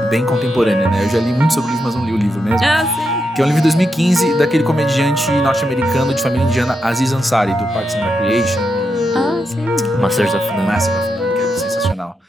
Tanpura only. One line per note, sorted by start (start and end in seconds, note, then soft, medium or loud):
0.00 2.12 A#2 medium
0.00 0.27 F3 medium
0.00 0.88 A#3 medium
0.27 2.73 F3 medium
0.88 1.51 A#3 medium
1.51 3.35 A#3 medium
2.12 4.57 A#2 medium
2.73 5.18 F3 medium
3.35 3.97 A#3 medium
3.97 5.80 A#3 medium
4.57 7.03 A#2 medium
5.18 7.64 F3 medium
5.80 6.42 A#3 medium
6.42 8.27 A#3 medium
7.03 9.49 A#2 medium
7.65 10.09 F3 medium
8.27 8.88 A#3 medium
8.88 10.70 A#3 medium
9.49 11.91 A#2 medium
10.10 11.93 F3 medium
10.70 11.32 A#3 medium
11.32 11.93 A#3 medium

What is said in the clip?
bem contemporânea, né? Eu já li muito sobre o livro, mas não li o livro mesmo. Ah, sim. Que é um livro de 2015 daquele comediante norte-americano de família indiana Aziz Ansari, do Parks and Recreation e do Ah, sim. Masters of None. Master of None, que é sensacional.